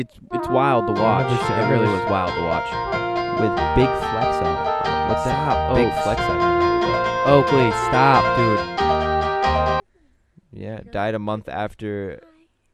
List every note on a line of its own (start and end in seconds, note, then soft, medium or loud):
0.31 0.41 F4 medium
0.39 0.49 D#4 soft
0.47 0.99 F4 medium
0.95 1.26 A#1 medium
0.95 1.20 F4 soft
0.95 1.20 A#4 soft
0.95 1.21 A#4 medium
0.95 1.19 C5 soft
0.95 1.18 F5 medium
1.19 1.44 G4 medium
1.19 1.39 A#4 soft
1.19 1.39 C5 soft
1.19 1.40 F5 soft
1.40 1.55 A#1 medium
1.40 1.61 F4 soft
1.40 1.65 A4 medium
1.40 1.61 A#4 soft
1.40 1.61 C5 soft
1.40 1.60 F5 soft
1.61 2.05 A#1 medium
1.61 1.84 F4 soft
1.61 1.85 A#4 soft
1.61 2.11 A#4 medium
1.61 1.85 C5 soft
1.61 1.85 F5 soft
1.85 2.06 F4 soft
1.85 2.07 A#4 soft
1.85 2.07 C5 soft
1.85 2.06 F5 soft
2.07 2.26 A#4 soft
2.07 2.27 C5 soft
2.07 2.27 C5 medium
2.07 2.27 F5 soft
2.27 2.56 A#1 medium
2.27 2.50 F4 medium
2.27 2.51 A#4 medium
2.27 2.82 A#4 medium
2.27 2.51 C5 medium
2.27 2.50 F5 medium
2.51 2.70 A#4 soft
2.51 2.72 C5 soft
2.51 2.72 F5 soft
2.71 2.85 A#1 medium
2.71 2.92 F4 soft
2.71 2.92 A#4 soft
2.71 2.92 C5 soft
2.71 2.91 F5 soft
2.86 2.95 G4 medium
2.92 3.35 A#1 medium
2.92 3.14 F4 soft
2.92 3.61 F4 medium
2.92 3.15 A#4 soft
2.92 3.16 C5 soft
2.92 3.15 F5 soft
3.16 3.36 F4 soft
3.16 3.37 A#4 soft
3.16 3.36 C5 soft
3.16 3.35 F5 soft
3.37 3.56 A#4 soft
3.37 3.57 C5 soft
3.37 3.57 F5 soft
3.57 3.85 D#2 medium
3.57 3.80 G4 medium
3.57 3.80 A#4 medium
3.57 3.84 A#4 medium
3.57 3.80 D#5 medium
3.57 3.79 G5 medium
3.80 4.01 G4 medium
3.80 4.01 A#4 soft
3.80 4.01 D#5 soft
3.80 4.01 G5 soft
4.01 4.15 D#2 medium
4.01 4.21 G4 soft
4.01 4.24 A4 medium
4.01 4.21 A#4 soft
4.01 4.20 D#5 soft
4.01 4.20 G5 medium
4.21 4.64 D#2 medium
4.21 4.43 G4 soft
4.21 4.55 G4 medium
4.21 4.44 A#4 soft
4.21 4.44 D#5 soft
4.21 4.44 G5 medium
4.44 4.66 G4 soft
4.44 4.65 A#4 soft
4.44 4.65 D#5 soft
4.44 4.63 G5 soft
4.56 4.66 A#4 medium
4.64 4.89 A4 medium
4.64 4.84 A#4 soft
4.64 4.84 D#5 soft
4.64 4.84 G5 soft
4.84 5.16 D#2 medium
4.84 5.09 G4 medium
4.84 5.09 A#4 medium
4.84 5.98 A#4 medium
4.84 5.08 D#5 medium
4.84 5.07 G5 medium
5.08 5.28 A#4 soft
5.08 5.28 D#5 soft
5.08 5.29 G5 soft
5.28 5.45 D#2 medium
5.28 5.50 G4 soft
5.28 5.50 A#4 soft
5.28 5.50 D#5 soft
5.28 5.49 G5 soft
5.50 5.95 D#2 medium
5.50 5.73 G4 soft
5.50 5.74 A#4 soft
5.50 5.75 D#5 soft
5.50 5.75 G5 medium
5.74 5.97 G4 soft
5.74 5.97 A#4 soft
5.74 5.96 D#5 soft
5.74 5.95 G5 medium
5.96 6.16 A#4 soft
5.96 6.17 D#5 soft
5.96 6.17 G5 soft
6.17 6.61 A#1 medium
6.17 6.30 F4 medium
6.17 6.87 F4 medium
6.17 6.29 A#4 medium
6.17 6.28 C5 medium
6.17 6.28 F5 medium
6.29 6.40 A#4 soft
6.29 6.40 C5 soft
6.29 6.41 F5 soft
6.40 6.59 F4 soft
6.40 6.60 A#4 soft
6.40 6.61 C5 medium
6.40 6.61 F5 medium
6.60 6.80 F4 medium
6.60 6.80 A#4 soft
6.60 6.81 C5 medium
6.60 6.81 F5 soft
6.81 6.94 F4 medium
6.81 6.94 A#4 medium
6.81 6.93 C5 medium
6.81 6.92 F5 medium
6.86 7.14 A#1 medium
6.86 7.51 C5 medium
6.94 7.03 A#4 soft
6.94 7.04 C5 soft
6.94 7.05 F5 soft
7.04 7.25 F4 soft
7.04 7.26 A#4 soft
7.04 7.25 C5 medium
7.04 7.27 F5 medium
7.26 7.43 F2 medium
7.26 7.46 F4 soft
7.26 7.46 A#4 soft
7.26 7.47 C5 soft
7.26 7.47 F5 soft
7.47 7.93 A#1 medium
7.47 7.60 F4 medium
7.47 7.60 A#4 medium
7.47 7.73 A#4 medium
7.47 7.59 C5 medium
7.47 7.58 F5 medium
7.59 7.69 A#4 soft
7.59 7.70 C5 soft
7.59 7.70 F5 soft
7.70 7.91 F4 soft
7.70 7.95 A4 medium
7.70 7.92 A#4 soft
7.70 7.93 C5 soft
7.70 7.93 F5 soft
7.93 8.12 F4 soft
7.93 8.13 A#4 medium
7.93 8.14 A#4 medium
7.93 8.13 C5 medium
7.93 8.14 F5 medium
8.13 8.44 A#1 medium
8.13 8.26 F4 medium
8.13 8.25 A#4 medium
8.13 8.63 C5 medium
8.13 8.24 C5 medium
8.13 8.23 F5 medium
8.25 8.36 A#4 soft
8.25 8.37 C5 soft
8.25 8.37 F5 soft
8.37 8.56 F4 medium
8.37 8.57 A#4 soft
8.37 8.57 C5 medium
8.37 8.57 F5 medium
8.57 8.72 F2 medium
8.57 8.77 F4 soft
8.57 8.77 A#4 soft
8.57 8.78 C5 medium
8.57 8.78 F5 medium
8.77 9.22 D#2 medium
8.77 8.90 G4 medium
8.77 9.45 G4 medium
8.77 8.89 A#4 medium
8.77 8.88 D#5 medium
8.77 8.88 G5 medium
8.89 8.99 A#4 soft
8.89 9.00 D#5 soft
8.89 9.00 G5 medium
9.00 9.20 G4 soft
9.00 9.21 A#4 medium
9.00 9.21 D#5 medium
9.00 9.21 G5 medium
9.21 9.41 G4 soft
9.21 9.43 A#4 medium
9.21 9.43 D#5 medium
9.21 9.43 G5 medium
9.42 9.74 D#2 medium
9.42 9.55 G4 medium
9.42 9.55 A#4 medium
9.42 9.80 C5 medium
9.42 9.54 D#5 medium
9.42 9.53 G5 medium
9.54 9.66 A#4 soft
9.54 9.66 D#5 soft
9.54 9.67 G5 soft
9.66 9.80 G4 soft
9.66 9.80 A#4 soft
9.66 9.80 D#5 medium
9.66 9.80 G5 medium